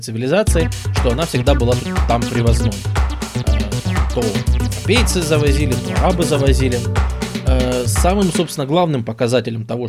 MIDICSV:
0, 0, Header, 1, 4, 480
1, 0, Start_track
1, 0, Key_signature, 2, "minor"
1, 0, Tempo, 500000
1, 450, Time_signature, 4, 2, 24, 8
1, 9444, End_track
2, 0, Start_track
2, 0, Title_t, "Analog synth pad"
2, 0, Program_c, 0, 89
2, 4290, Note_on_c, 0, 47, 84
2, 4290, Note_on_c, 0, 54, 73
2, 4290, Note_on_c, 0, 69, 76
2, 4290, Note_on_c, 0, 74, 90
2, 8092, Note_off_c, 0, 47, 0
2, 8092, Note_off_c, 0, 54, 0
2, 8092, Note_off_c, 0, 69, 0
2, 8092, Note_off_c, 0, 74, 0
2, 9444, End_track
3, 0, Start_track
3, 0, Title_t, "Acid bass"
3, 0, Program_c, 1, 38
3, 451, Note_on_c, 1, 47, 104
3, 553, Note_off_c, 1, 47, 0
3, 575, Note_on_c, 1, 59, 96
3, 638, Note_off_c, 1, 59, 0
3, 931, Note_on_c, 1, 35, 81
3, 999, Note_off_c, 1, 35, 0
3, 1055, Note_on_c, 1, 62, 80
3, 1093, Note_off_c, 1, 62, 0
3, 1295, Note_on_c, 1, 47, 103
3, 1358, Note_off_c, 1, 47, 0
3, 1411, Note_on_c, 1, 62, 97
3, 1513, Note_off_c, 1, 62, 0
3, 1650, Note_on_c, 1, 47, 105
3, 1719, Note_off_c, 1, 47, 0
3, 1775, Note_on_c, 1, 54, 76
3, 1890, Note_on_c, 1, 35, 88
3, 1905, Note_off_c, 1, 54, 0
3, 1959, Note_off_c, 1, 35, 0
3, 2014, Note_on_c, 1, 62, 76
3, 2053, Note_off_c, 1, 62, 0
3, 2129, Note_on_c, 1, 59, 101
3, 2198, Note_off_c, 1, 59, 0
3, 2254, Note_on_c, 1, 47, 104
3, 2318, Note_off_c, 1, 47, 0
3, 2368, Note_on_c, 1, 47, 107
3, 2472, Note_off_c, 1, 47, 0
3, 2493, Note_on_c, 1, 59, 98
3, 2558, Note_off_c, 1, 59, 0
3, 2849, Note_on_c, 1, 35, 84
3, 2918, Note_off_c, 1, 35, 0
3, 2974, Note_on_c, 1, 62, 79
3, 3012, Note_off_c, 1, 62, 0
3, 3214, Note_on_c, 1, 47, 98
3, 3278, Note_off_c, 1, 47, 0
3, 3330, Note_on_c, 1, 62, 103
3, 3433, Note_off_c, 1, 62, 0
3, 3570, Note_on_c, 1, 47, 101
3, 3639, Note_off_c, 1, 47, 0
3, 3695, Note_on_c, 1, 54, 75
3, 3810, Note_on_c, 1, 35, 90
3, 3825, Note_off_c, 1, 54, 0
3, 3879, Note_off_c, 1, 35, 0
3, 3935, Note_on_c, 1, 62, 75
3, 3973, Note_off_c, 1, 62, 0
3, 4051, Note_on_c, 1, 59, 102
3, 4119, Note_off_c, 1, 59, 0
3, 4175, Note_on_c, 1, 47, 98
3, 4238, Note_off_c, 1, 47, 0
3, 4290, Note_on_c, 1, 47, 99
3, 4393, Note_off_c, 1, 47, 0
3, 4416, Note_on_c, 1, 59, 100
3, 4479, Note_off_c, 1, 59, 0
3, 4771, Note_on_c, 1, 35, 85
3, 4839, Note_off_c, 1, 35, 0
3, 4895, Note_on_c, 1, 62, 79
3, 4933, Note_off_c, 1, 62, 0
3, 5135, Note_on_c, 1, 47, 103
3, 5198, Note_off_c, 1, 47, 0
3, 5250, Note_on_c, 1, 62, 99
3, 5353, Note_off_c, 1, 62, 0
3, 5490, Note_on_c, 1, 47, 101
3, 5559, Note_off_c, 1, 47, 0
3, 5614, Note_on_c, 1, 54, 72
3, 5730, Note_on_c, 1, 35, 87
3, 5744, Note_off_c, 1, 54, 0
3, 5799, Note_off_c, 1, 35, 0
3, 5856, Note_on_c, 1, 62, 77
3, 5893, Note_off_c, 1, 62, 0
3, 5970, Note_on_c, 1, 59, 102
3, 6039, Note_off_c, 1, 59, 0
3, 6095, Note_on_c, 1, 47, 96
3, 6159, Note_off_c, 1, 47, 0
3, 9444, End_track
4, 0, Start_track
4, 0, Title_t, "Drums"
4, 450, Note_on_c, 9, 54, 91
4, 451, Note_on_c, 9, 36, 125
4, 451, Note_on_c, 9, 42, 78
4, 546, Note_off_c, 9, 54, 0
4, 547, Note_off_c, 9, 36, 0
4, 547, Note_off_c, 9, 42, 0
4, 575, Note_on_c, 9, 37, 56
4, 575, Note_on_c, 9, 42, 54
4, 575, Note_on_c, 9, 45, 89
4, 671, Note_off_c, 9, 37, 0
4, 671, Note_off_c, 9, 42, 0
4, 671, Note_off_c, 9, 45, 0
4, 690, Note_on_c, 9, 54, 67
4, 691, Note_on_c, 9, 46, 107
4, 786, Note_off_c, 9, 54, 0
4, 787, Note_off_c, 9, 46, 0
4, 815, Note_on_c, 9, 37, 36
4, 815, Note_on_c, 9, 42, 37
4, 815, Note_on_c, 9, 45, 81
4, 911, Note_off_c, 9, 37, 0
4, 911, Note_off_c, 9, 42, 0
4, 911, Note_off_c, 9, 45, 0
4, 928, Note_on_c, 9, 39, 123
4, 930, Note_on_c, 9, 38, 121
4, 930, Note_on_c, 9, 54, 92
4, 931, Note_on_c, 9, 36, 114
4, 931, Note_on_c, 9, 37, 80
4, 931, Note_on_c, 9, 42, 82
4, 1024, Note_off_c, 9, 39, 0
4, 1026, Note_off_c, 9, 38, 0
4, 1026, Note_off_c, 9, 54, 0
4, 1027, Note_off_c, 9, 36, 0
4, 1027, Note_off_c, 9, 37, 0
4, 1027, Note_off_c, 9, 42, 0
4, 1054, Note_on_c, 9, 42, 47
4, 1055, Note_off_c, 9, 42, 0
4, 1055, Note_on_c, 9, 42, 56
4, 1151, Note_off_c, 9, 42, 0
4, 1169, Note_on_c, 9, 54, 73
4, 1171, Note_on_c, 9, 37, 57
4, 1171, Note_on_c, 9, 46, 103
4, 1265, Note_off_c, 9, 54, 0
4, 1267, Note_off_c, 9, 37, 0
4, 1267, Note_off_c, 9, 46, 0
4, 1295, Note_on_c, 9, 42, 38
4, 1391, Note_off_c, 9, 42, 0
4, 1409, Note_on_c, 9, 54, 90
4, 1410, Note_on_c, 9, 37, 35
4, 1410, Note_on_c, 9, 42, 81
4, 1411, Note_on_c, 9, 36, 127
4, 1505, Note_off_c, 9, 54, 0
4, 1506, Note_off_c, 9, 37, 0
4, 1506, Note_off_c, 9, 42, 0
4, 1507, Note_off_c, 9, 36, 0
4, 1535, Note_on_c, 9, 42, 57
4, 1535, Note_on_c, 9, 45, 90
4, 1631, Note_off_c, 9, 42, 0
4, 1631, Note_off_c, 9, 45, 0
4, 1650, Note_on_c, 9, 37, 58
4, 1650, Note_on_c, 9, 46, 104
4, 1650, Note_on_c, 9, 54, 69
4, 1746, Note_off_c, 9, 37, 0
4, 1746, Note_off_c, 9, 46, 0
4, 1746, Note_off_c, 9, 54, 0
4, 1888, Note_on_c, 9, 39, 126
4, 1890, Note_on_c, 9, 37, 39
4, 1890, Note_on_c, 9, 38, 124
4, 1890, Note_on_c, 9, 42, 83
4, 1890, Note_on_c, 9, 54, 96
4, 1891, Note_on_c, 9, 36, 123
4, 1984, Note_off_c, 9, 39, 0
4, 1986, Note_off_c, 9, 37, 0
4, 1986, Note_off_c, 9, 38, 0
4, 1986, Note_off_c, 9, 42, 0
4, 1986, Note_off_c, 9, 54, 0
4, 1987, Note_off_c, 9, 36, 0
4, 2015, Note_on_c, 9, 42, 56
4, 2111, Note_off_c, 9, 42, 0
4, 2130, Note_on_c, 9, 54, 73
4, 2131, Note_on_c, 9, 37, 60
4, 2131, Note_on_c, 9, 38, 34
4, 2131, Note_on_c, 9, 46, 103
4, 2226, Note_off_c, 9, 54, 0
4, 2227, Note_off_c, 9, 37, 0
4, 2227, Note_off_c, 9, 38, 0
4, 2227, Note_off_c, 9, 46, 0
4, 2255, Note_on_c, 9, 37, 88
4, 2255, Note_on_c, 9, 42, 40
4, 2351, Note_off_c, 9, 37, 0
4, 2351, Note_off_c, 9, 42, 0
4, 2369, Note_on_c, 9, 54, 93
4, 2370, Note_on_c, 9, 42, 76
4, 2371, Note_on_c, 9, 36, 126
4, 2465, Note_off_c, 9, 54, 0
4, 2466, Note_off_c, 9, 42, 0
4, 2467, Note_off_c, 9, 36, 0
4, 2494, Note_on_c, 9, 37, 59
4, 2494, Note_on_c, 9, 42, 51
4, 2494, Note_on_c, 9, 45, 94
4, 2590, Note_off_c, 9, 37, 0
4, 2590, Note_off_c, 9, 42, 0
4, 2590, Note_off_c, 9, 45, 0
4, 2610, Note_on_c, 9, 46, 108
4, 2610, Note_on_c, 9, 54, 69
4, 2706, Note_off_c, 9, 46, 0
4, 2706, Note_off_c, 9, 54, 0
4, 2734, Note_on_c, 9, 37, 40
4, 2734, Note_on_c, 9, 38, 60
4, 2734, Note_on_c, 9, 42, 39
4, 2734, Note_on_c, 9, 45, 86
4, 2830, Note_off_c, 9, 37, 0
4, 2830, Note_off_c, 9, 38, 0
4, 2830, Note_off_c, 9, 42, 0
4, 2830, Note_off_c, 9, 45, 0
4, 2846, Note_on_c, 9, 39, 127
4, 2849, Note_on_c, 9, 37, 77
4, 2849, Note_on_c, 9, 38, 119
4, 2849, Note_on_c, 9, 42, 83
4, 2849, Note_on_c, 9, 54, 95
4, 2851, Note_on_c, 9, 36, 124
4, 2942, Note_off_c, 9, 39, 0
4, 2945, Note_off_c, 9, 37, 0
4, 2945, Note_off_c, 9, 38, 0
4, 2945, Note_off_c, 9, 42, 0
4, 2945, Note_off_c, 9, 54, 0
4, 2947, Note_off_c, 9, 36, 0
4, 2974, Note_on_c, 9, 42, 53
4, 3070, Note_off_c, 9, 42, 0
4, 3087, Note_on_c, 9, 39, 38
4, 3090, Note_on_c, 9, 37, 56
4, 3090, Note_on_c, 9, 38, 58
4, 3090, Note_on_c, 9, 46, 112
4, 3090, Note_on_c, 9, 54, 70
4, 3183, Note_off_c, 9, 39, 0
4, 3186, Note_off_c, 9, 37, 0
4, 3186, Note_off_c, 9, 38, 0
4, 3186, Note_off_c, 9, 46, 0
4, 3186, Note_off_c, 9, 54, 0
4, 3214, Note_on_c, 9, 38, 56
4, 3214, Note_on_c, 9, 42, 36
4, 3310, Note_off_c, 9, 38, 0
4, 3310, Note_off_c, 9, 42, 0
4, 3330, Note_on_c, 9, 36, 127
4, 3330, Note_on_c, 9, 37, 37
4, 3330, Note_on_c, 9, 42, 80
4, 3330, Note_on_c, 9, 54, 91
4, 3426, Note_off_c, 9, 36, 0
4, 3426, Note_off_c, 9, 37, 0
4, 3426, Note_off_c, 9, 42, 0
4, 3426, Note_off_c, 9, 54, 0
4, 3454, Note_on_c, 9, 38, 61
4, 3454, Note_on_c, 9, 42, 57
4, 3550, Note_off_c, 9, 38, 0
4, 3550, Note_off_c, 9, 42, 0
4, 3570, Note_on_c, 9, 37, 62
4, 3570, Note_on_c, 9, 46, 114
4, 3570, Note_on_c, 9, 54, 65
4, 3666, Note_off_c, 9, 37, 0
4, 3666, Note_off_c, 9, 46, 0
4, 3666, Note_off_c, 9, 54, 0
4, 3694, Note_on_c, 9, 45, 93
4, 3790, Note_off_c, 9, 45, 0
4, 3807, Note_on_c, 9, 39, 127
4, 3809, Note_on_c, 9, 37, 38
4, 3809, Note_on_c, 9, 42, 79
4, 3810, Note_on_c, 9, 38, 127
4, 3810, Note_on_c, 9, 54, 92
4, 3811, Note_on_c, 9, 36, 121
4, 3903, Note_off_c, 9, 39, 0
4, 3905, Note_off_c, 9, 37, 0
4, 3905, Note_off_c, 9, 42, 0
4, 3906, Note_off_c, 9, 38, 0
4, 3906, Note_off_c, 9, 54, 0
4, 3907, Note_off_c, 9, 36, 0
4, 3934, Note_on_c, 9, 42, 54
4, 3935, Note_off_c, 9, 42, 0
4, 3935, Note_on_c, 9, 42, 48
4, 4031, Note_off_c, 9, 42, 0
4, 4050, Note_on_c, 9, 37, 58
4, 4050, Note_on_c, 9, 46, 110
4, 4050, Note_on_c, 9, 54, 73
4, 4146, Note_off_c, 9, 37, 0
4, 4146, Note_off_c, 9, 46, 0
4, 4146, Note_off_c, 9, 54, 0
4, 4174, Note_on_c, 9, 37, 85
4, 4174, Note_on_c, 9, 38, 84
4, 4270, Note_off_c, 9, 37, 0
4, 4270, Note_off_c, 9, 38, 0
4, 4288, Note_on_c, 9, 82, 51
4, 4290, Note_on_c, 9, 36, 127
4, 4290, Note_on_c, 9, 42, 77
4, 4290, Note_on_c, 9, 54, 97
4, 4384, Note_off_c, 9, 82, 0
4, 4386, Note_off_c, 9, 36, 0
4, 4386, Note_off_c, 9, 42, 0
4, 4386, Note_off_c, 9, 54, 0
4, 4412, Note_on_c, 9, 82, 29
4, 4415, Note_on_c, 9, 37, 58
4, 4415, Note_on_c, 9, 42, 51
4, 4415, Note_on_c, 9, 45, 98
4, 4508, Note_off_c, 9, 82, 0
4, 4511, Note_off_c, 9, 37, 0
4, 4511, Note_off_c, 9, 42, 0
4, 4511, Note_off_c, 9, 45, 0
4, 4524, Note_on_c, 9, 82, 89
4, 4530, Note_on_c, 9, 46, 113
4, 4530, Note_on_c, 9, 54, 68
4, 4620, Note_off_c, 9, 82, 0
4, 4626, Note_off_c, 9, 46, 0
4, 4626, Note_off_c, 9, 54, 0
4, 4652, Note_on_c, 9, 82, 39
4, 4655, Note_on_c, 9, 37, 40
4, 4655, Note_on_c, 9, 42, 36
4, 4655, Note_on_c, 9, 45, 86
4, 4748, Note_off_c, 9, 82, 0
4, 4751, Note_off_c, 9, 37, 0
4, 4751, Note_off_c, 9, 42, 0
4, 4751, Note_off_c, 9, 45, 0
4, 4768, Note_on_c, 9, 39, 127
4, 4769, Note_on_c, 9, 82, 60
4, 4770, Note_on_c, 9, 36, 127
4, 4770, Note_on_c, 9, 37, 77
4, 4770, Note_on_c, 9, 38, 125
4, 4770, Note_on_c, 9, 42, 77
4, 4770, Note_on_c, 9, 54, 91
4, 4864, Note_off_c, 9, 39, 0
4, 4865, Note_off_c, 9, 82, 0
4, 4866, Note_off_c, 9, 36, 0
4, 4866, Note_off_c, 9, 37, 0
4, 4866, Note_off_c, 9, 38, 0
4, 4866, Note_off_c, 9, 42, 0
4, 4866, Note_off_c, 9, 54, 0
4, 4893, Note_on_c, 9, 82, 29
4, 4895, Note_on_c, 9, 42, 46
4, 4989, Note_off_c, 9, 82, 0
4, 4991, Note_off_c, 9, 42, 0
4, 5010, Note_on_c, 9, 37, 62
4, 5010, Note_on_c, 9, 46, 113
4, 5011, Note_on_c, 9, 54, 71
4, 5018, Note_on_c, 9, 82, 95
4, 5106, Note_off_c, 9, 37, 0
4, 5106, Note_off_c, 9, 46, 0
4, 5107, Note_off_c, 9, 54, 0
4, 5114, Note_off_c, 9, 82, 0
4, 5132, Note_on_c, 9, 82, 42
4, 5134, Note_on_c, 9, 42, 36
4, 5228, Note_off_c, 9, 82, 0
4, 5230, Note_off_c, 9, 42, 0
4, 5249, Note_on_c, 9, 82, 56
4, 5250, Note_on_c, 9, 37, 39
4, 5250, Note_on_c, 9, 42, 74
4, 5251, Note_on_c, 9, 36, 127
4, 5251, Note_on_c, 9, 54, 90
4, 5345, Note_off_c, 9, 82, 0
4, 5346, Note_off_c, 9, 37, 0
4, 5346, Note_off_c, 9, 42, 0
4, 5347, Note_off_c, 9, 36, 0
4, 5347, Note_off_c, 9, 54, 0
4, 5372, Note_on_c, 9, 82, 28
4, 5375, Note_on_c, 9, 42, 55
4, 5375, Note_on_c, 9, 45, 92
4, 5468, Note_off_c, 9, 82, 0
4, 5471, Note_off_c, 9, 42, 0
4, 5471, Note_off_c, 9, 45, 0
4, 5490, Note_on_c, 9, 37, 63
4, 5490, Note_on_c, 9, 46, 113
4, 5491, Note_on_c, 9, 54, 71
4, 5493, Note_on_c, 9, 82, 96
4, 5586, Note_off_c, 9, 37, 0
4, 5586, Note_off_c, 9, 46, 0
4, 5587, Note_off_c, 9, 54, 0
4, 5589, Note_off_c, 9, 82, 0
4, 5611, Note_on_c, 9, 82, 46
4, 5707, Note_off_c, 9, 82, 0
4, 5728, Note_on_c, 9, 39, 126
4, 5730, Note_on_c, 9, 36, 124
4, 5730, Note_on_c, 9, 37, 41
4, 5730, Note_on_c, 9, 38, 127
4, 5730, Note_on_c, 9, 42, 77
4, 5730, Note_on_c, 9, 54, 97
4, 5731, Note_on_c, 9, 82, 58
4, 5824, Note_off_c, 9, 39, 0
4, 5826, Note_off_c, 9, 36, 0
4, 5826, Note_off_c, 9, 37, 0
4, 5826, Note_off_c, 9, 38, 0
4, 5826, Note_off_c, 9, 42, 0
4, 5826, Note_off_c, 9, 54, 0
4, 5827, Note_off_c, 9, 82, 0
4, 5855, Note_on_c, 9, 42, 51
4, 5855, Note_on_c, 9, 82, 30
4, 5951, Note_off_c, 9, 42, 0
4, 5951, Note_off_c, 9, 82, 0
4, 5970, Note_on_c, 9, 37, 56
4, 5970, Note_on_c, 9, 38, 34
4, 5970, Note_on_c, 9, 46, 110
4, 5970, Note_on_c, 9, 54, 76
4, 5972, Note_on_c, 9, 82, 108
4, 6066, Note_off_c, 9, 37, 0
4, 6066, Note_off_c, 9, 38, 0
4, 6066, Note_off_c, 9, 46, 0
4, 6066, Note_off_c, 9, 54, 0
4, 6068, Note_off_c, 9, 82, 0
4, 6095, Note_on_c, 9, 37, 81
4, 6095, Note_on_c, 9, 42, 37
4, 6096, Note_on_c, 9, 82, 42
4, 6191, Note_off_c, 9, 37, 0
4, 6191, Note_off_c, 9, 42, 0
4, 6192, Note_off_c, 9, 82, 0
4, 6210, Note_on_c, 9, 36, 127
4, 6210, Note_on_c, 9, 42, 73
4, 6306, Note_off_c, 9, 36, 0
4, 6306, Note_off_c, 9, 42, 0
4, 6335, Note_on_c, 9, 37, 62
4, 6335, Note_on_c, 9, 42, 50
4, 6335, Note_on_c, 9, 45, 90
4, 6431, Note_off_c, 9, 37, 0
4, 6431, Note_off_c, 9, 42, 0
4, 6431, Note_off_c, 9, 45, 0
4, 6450, Note_on_c, 9, 46, 112
4, 6546, Note_off_c, 9, 46, 0
4, 6574, Note_on_c, 9, 37, 41
4, 6574, Note_on_c, 9, 42, 35
4, 6574, Note_on_c, 9, 45, 83
4, 6670, Note_off_c, 9, 37, 0
4, 6670, Note_off_c, 9, 42, 0
4, 6670, Note_off_c, 9, 45, 0
4, 6687, Note_on_c, 9, 39, 114
4, 6690, Note_on_c, 9, 36, 122
4, 6690, Note_on_c, 9, 37, 78
4, 6690, Note_on_c, 9, 42, 79
4, 6783, Note_off_c, 9, 39, 0
4, 6786, Note_off_c, 9, 36, 0
4, 6786, Note_off_c, 9, 37, 0
4, 6786, Note_off_c, 9, 42, 0
4, 6814, Note_on_c, 9, 42, 54
4, 6910, Note_off_c, 9, 42, 0
4, 6928, Note_on_c, 9, 39, 37
4, 6930, Note_on_c, 9, 37, 64
4, 6930, Note_on_c, 9, 38, 67
4, 6930, Note_on_c, 9, 46, 114
4, 7024, Note_off_c, 9, 39, 0
4, 7026, Note_off_c, 9, 37, 0
4, 7026, Note_off_c, 9, 38, 0
4, 7026, Note_off_c, 9, 46, 0
4, 7055, Note_on_c, 9, 38, 65
4, 7055, Note_on_c, 9, 42, 37
4, 7151, Note_off_c, 9, 38, 0
4, 7151, Note_off_c, 9, 42, 0
4, 7170, Note_on_c, 9, 36, 127
4, 7171, Note_on_c, 9, 37, 39
4, 7171, Note_on_c, 9, 42, 72
4, 7266, Note_off_c, 9, 36, 0
4, 7267, Note_off_c, 9, 37, 0
4, 7267, Note_off_c, 9, 42, 0
4, 7295, Note_on_c, 9, 38, 66
4, 7295, Note_on_c, 9, 42, 55
4, 7391, Note_off_c, 9, 38, 0
4, 7391, Note_off_c, 9, 42, 0
4, 7411, Note_on_c, 9, 37, 65
4, 7411, Note_on_c, 9, 46, 110
4, 7507, Note_off_c, 9, 37, 0
4, 7507, Note_off_c, 9, 46, 0
4, 7535, Note_on_c, 9, 42, 37
4, 7535, Note_on_c, 9, 45, 91
4, 7631, Note_off_c, 9, 42, 0
4, 7631, Note_off_c, 9, 45, 0
4, 7648, Note_on_c, 9, 39, 124
4, 7651, Note_on_c, 9, 36, 122
4, 7651, Note_on_c, 9, 37, 42
4, 7651, Note_on_c, 9, 42, 74
4, 7744, Note_off_c, 9, 39, 0
4, 7747, Note_off_c, 9, 36, 0
4, 7747, Note_off_c, 9, 37, 0
4, 7747, Note_off_c, 9, 42, 0
4, 7775, Note_on_c, 9, 42, 52
4, 7871, Note_off_c, 9, 42, 0
4, 7890, Note_on_c, 9, 37, 60
4, 7890, Note_on_c, 9, 46, 109
4, 7986, Note_off_c, 9, 37, 0
4, 7986, Note_off_c, 9, 46, 0
4, 8014, Note_on_c, 9, 37, 83
4, 8014, Note_on_c, 9, 38, 90
4, 8110, Note_off_c, 9, 37, 0
4, 8110, Note_off_c, 9, 38, 0
4, 9444, End_track
0, 0, End_of_file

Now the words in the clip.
цивилизации, что она всегда была тут там привозной. Э, там то европейцы завозили, то арабы завозили. Э, самым, собственно, главным показателем того,